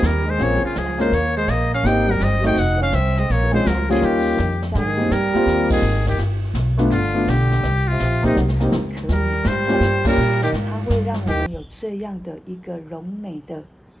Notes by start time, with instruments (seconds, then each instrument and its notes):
0.02 upright bass D#2, tenor saxophone G3, snare, hi-hat pedal
0.06 muted trumpet A#4
0.26 tenor saxophone G#3, muted trumpet C5
0.38 upright bass A#1, tenor saxophone A#3, grand piano C4 C#4 F4 G#4, brush sweep, snare
0.43 muted trumpet C#5
0.63 tenor saxophone C#3, muted trumpet F4, muted upright bass stroke
0.75 upright bass C#2, tenor saxophone F3, muted trumpet G#4, snare, hi-hat pedal
0.98 tenor saxophone G#3, grand piano A#3 C#4 F4 A#4, muted trumpet C5, snare
1.12 upright bass D#2, tenor saxophone A#3, muted trumpet C#5, brush sweep, snare
1.37 tenor saxophone G#3, muted trumpet C5
1.47 upright bass A#1, tenor saxophone A#3, muted trumpet D#5, snare, hi-hat pedal
1.74 tenor saxophone C#4, muted trumpet F5
1.83 upright bass G#1, grand piano A#3 C4 D#4 G4, tenor saxophone D#4, muted trumpet G5, brush sweep, snare
2.08 tenor saxophone G3, muted trumpet A#4
2.20 upright bass G1, tenor saxophone C4, snare, hi-hat pedal
2.24 muted trumpet D#5
2.43 grand piano A3 C4 D#4 F#4, tenor saxophone D#4, snare
2.47 muted trumpet G5
2.56 upright bass F1, tenor saxophone D#4, muted trumpet F#5, brush sweep, snare
2.81 tenor saxophone C#4, muted trumpet F5
2.92 upright bass C2, tenor saxophone C4, muted trumpet E5, snare, hi-hat pedal
3.17 tenor saxophone C4, muted trumpet D#5, snare
3.29 upright bass A#1, tenor saxophone A#3, muted trumpet C#5, brush sweep, snare
3.51 grand piano G#3 C4 C#4 F4, tenor saxophone G#3, muted trumpet C5
3.65 upright bass C#2, tenor saxophone F3, muted trumpet A#4, snare, hi-hat pedal
3.89 tenor saxophone F3, grand piano G3 A#3 C#4 F4, muted trumpet G#4, snare
4.02 upright bass D#2, tenor saxophone D#3, muted trumpet G4, brush sweep, snare
4.38 upright bass F2, snare, hi-hat pedal
4.62 snare
4.75 upright bass G#2, tenor saxophone D#3, muted trumpet G#4, brush sweep, snare
4.97 grand piano G3 A#3 C4 D#4
5.11 upright bass G2, tenor saxophone G3, muted trumpet A#4, snare, hi-hat pedal
5.34 grand piano G3 A#3 C4 F4, muted upright bass stroke, snare
5.46 upright bass D#2, brush sweep, snare
5.70 tenor saxophone D#3, muted trumpet G#4, kick, ride
5.82 upright bass G#1, hi-hat pedal
6.06 tenor saxophone D#3, muted trumpet G4, kick, snare
6.18 upright bass G1, brush sweep, snare
6.54 upright bass B1, snare, hi-hat pedal
6.78 grand piano A3 B3 D4 F4, snare
6.90 upright bass G1, tenor saxophone D3, muted trumpet F4, brush sweep, snare
7.14 grand piano A3 B3 D4 F4
7.26 upright bass B1, tenor saxophone D3, muted trumpet G4, snare, hi-hat pedal
7.52 snare
7.63 upright bass C2, brush sweep, snare
7.88 tenor saxophone C3, muted trumpet F4
7.99 upright bass A#1, snare, hi-hat pedal
8.23 tenor saxophone C3, grand piano A#3 C4 D#4 G4, muted trumpet D#4, kick, snare
8.36 upright bass C2, brush sweep, snare
8.48 snare
8.60 grand piano A#3 C4 D#4 G4, snare
8.72 upright bass C#2, snare, hi-hat pedal
8.96 snare
9.09 upright bass D#2, tenor saxophone G3, muted trumpet A#4, brush sweep, snare
9.44 upright bass G#2, tenor saxophone G3, muted trumpet C5, snare, hi-hat pedal
9.67 grand piano A#3 C#4 F4 G4, snare
9.80 upright bass G2, brush sweep, snare
10.04 tenor saxophone G3, grand piano A#3 C#4 F4 A#4, muted trumpet A#4, kick, ride
10.17 upright bass A#2, hi-hat pedal
10.42 tenor saxophone D#3, muted trumpet G4, snare
10.53 upright bass G#2, brush sweep, snare
10.90 upright bass G2, snare, hi-hat pedal
11.14 snare
11.26 upright bass D#2, tenor saxophone D#3, muted trumpet G4, brush sweep, snare